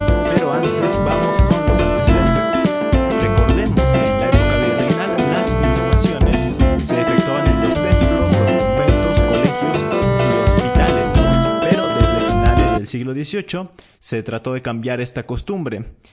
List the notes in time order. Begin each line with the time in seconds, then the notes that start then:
Already playing: D4
0.07 F3 A3 B3 E4, muted clean electric guitar stroke, kick, closed hi-hat
0.25 F4 A4 B4 E5, muted upright bass stroke, snare
0.36 B3, muted clean electric guitar stroke, snare, closed hi-hat
0.53 F3 A3 B3 E4, muted clean electric guitar stroke, muted conga
0.63 G2 D3 A3 F4 A4 B4 E5, snare, closed hi-hat, low conga
0.81 F3 G3 A3 B3 E4 F4 A4 B4 E5
0.93 F1 G2 D3, muted clean electric guitar stroke, closed hi-hat, high conga
1.10 F4 A4 B4 E5, closed hi-hat
1.21 F3 A3 B3 E4, muted clean electric guitar stroke, snare, closed hi-hat
1.39 E1, muted clean electric guitar stroke, kick, high conga
1.50 D4, snare, closed hi-hat
1.67 G1 F3 A3 B3 E4, muted clean electric guitar stroke, kick, muted conga, high conga
1.79 D#1 F4 A4 B4 E5, closed hi-hat
1.96 E1 G2 D3, muted clean electric guitar stroke
2.07 F1 F3 C4 E4 F4 A4 E5, kick, closed hi-hat, muted conga, low conga
2.25 muted clean electric guitar stroke, snare
2.35 G3 A3 E4, muted clean electric guitar stroke, closed hi-hat
2.53 A3 C4 E4 F4 A4 E5, muted upright bass stroke
2.64 D4, muted clean electric guitar stroke, snare, closed hi-hat, muted conga
2.81 G3 A3 E4, muted clean electric guitar stroke
2.92 F3 C4 F4 A4 E5, kick, closed hi-hat, low conga
3.09 G3 A3 C4 E4 F4 A4 E5, snare
3.20 G1 F3, muted clean electric guitar stroke, closed hi-hat, high conga
3.37 muted clean electric guitar stroke, kick, snare, closed hi-hat
3.49 G3 A3 C4 E4 F4 A4 E5, kick, closed hi-hat
3.66 A1, muted clean electric guitar stroke, closed hi-hat, high conga
3.77 C2 C4, muted clean electric guitar stroke, snare, closed hi-hat
3.94 G3 A3 C4 E4 F4 A4 E5, high conga
4.05 F#1, closed hi-hat
4.23 F3, muted clean electric guitar stroke
4.32 G1 G2 D3 B3 D4 F4 A4 E5, kick, closed hi-hat, muted conga, low conga
4.50 muted clean electric guitar stroke
4.62 F3 A3 B3 E4, muted clean electric guitar stroke, closed hi-hat
4.79 B3 F4 A4 E5, muted upright bass stroke, snare
4.89 A3, muted clean electric guitar stroke, snare, closed hi-hat, muted conga
5.06 F3 A3 B3 E4, muted clean electric guitar stroke, muted conga
5.17 G2 D3 B3 F4 A4 E5, snare, open hi-hat, low conga
5.34 F3 A3 B3 E4 F4 A4 E5
5.46 B1 G2 D3, muted clean electric guitar stroke, closed hi-hat, high conga
5.63 B3 F4 A4 E5
5.75 F3 A3 B3 E4, muted clean electric guitar stroke, snare, closed hi-hat
5.93 G1, muted clean electric guitar stroke, kick, high conga
6.04 snare, closed hi-hat
6.21 F1 F3 A3 B3 E4, muted clean electric guitar stroke, kick, muted conga, high conga
6.32 C2 B3 F4 A4 E5, open hi-hat
6.49 C#2 G2 D3, muted clean electric guitar stroke
6.60 D2 D3 C4 F4 A4 E5, kick, closed hi-hat, muted conga, low conga
6.78 muted clean electric guitar stroke, snare, muted conga
6.89 F3 C4 E4, muted clean electric guitar stroke, closed hi-hat
7.07 C4 E4 F4 A4 E5, muted upright bass stroke
7.18 muted clean electric guitar stroke, snare, closed hi-hat, muted conga
7.35 F3 C4 E4, muted clean electric guitar stroke
7.46 D3 C4 F4 A4 E5, kick, closed hi-hat, low conga
7.62 F3 C4 E4 F4 A4 E5, snare
7.73 E2 D3 D4, muted clean electric guitar stroke, closed hi-hat, muted conga, high conga
7.91 muted clean electric guitar stroke, kick, snare, closed hi-hat, muted conga
8.01 F3 C4 E4 F4 A4 E5, kick, closed hi-hat
8.19 F2 C4 E4, muted clean electric guitar stroke, high conga
8.29 G2 C4, muted clean electric guitar stroke, snare, closed hi-hat
8.48 F3 C4 E4 F4 A4 E5, muted conga, high conga
8.59 F#1, muted clean electric guitar stroke, closed hi-hat
8.77 D3, muted clean electric guitar stroke
8.88 G1 G2 D3 D4 F4 A4 B4 E5, kick, closed hi-hat, muted conga, low conga
9.05 muted clean electric guitar stroke
9.17 F3 A3 B3 E4, muted clean electric guitar stroke, kick, closed hi-hat
9.33 F4 A4 B4 E5, muted upright bass stroke, snare
9.44 B3, muted clean electric guitar stroke, snare, closed hi-hat, muted conga
9.62 F3 A3 B3 E4, muted clean electric guitar stroke
9.74 G2 D3 A3 F4 A4 B4 E5, snare, closed hi-hat, low conga
9.91 F3 G3 A3 B3 E4 F4 A4 B4 E5
10.02 B1 G2 D3, muted clean electric guitar stroke, closed hi-hat, muted conga, high conga
10.20 F4 A4 B4 E5, muted conga
10.30 F3 A3 B3 E4, muted clean electric guitar stroke, snare, closed hi-hat
10.46 G1 B3 E4, muted clean electric guitar stroke, kick, closed hi-hat, high conga
10.57 B3, snare, closed hi-hat, muted conga
10.75 F1 F3 A3 B3 E4, muted clean electric guitar stroke, kick, high conga
10.86 D#1 F4 A4 B4 E5, closed hi-hat
11.04 E1 G2 D3, muted clean electric guitar stroke
11.15 F1 F3 E4 A4 C5 E5, kick, closed hi-hat, muted conga, low conga
11.32 muted clean electric guitar stroke, snare
11.43 G3 A3 E4, muted clean electric guitar stroke, closed hi-hat
11.61 A3 E4 A4 C5 E5, muted upright bass stroke
11.71 E4, muted clean electric guitar stroke, snare, closed hi-hat, muted conga
11.89 G3 A3 E4, muted clean electric guitar stroke, muted conga
12.00 F3 E4 A4 C5, kick, closed hi-hat, low conga
12.04 E5
12.17 G3 A3 E4 A4 C5 E5, snare
12.28 G1 F3 F4, muted clean electric guitar stroke, closed hi-hat, muted conga, high conga
12.46 muted clean electric guitar stroke, kick, closed hi-hat, muted conga
12.57 G3 A3 E4 A4 C5 E5, kick, closed hi-hat
12.74 A1, muted clean electric guitar stroke, high conga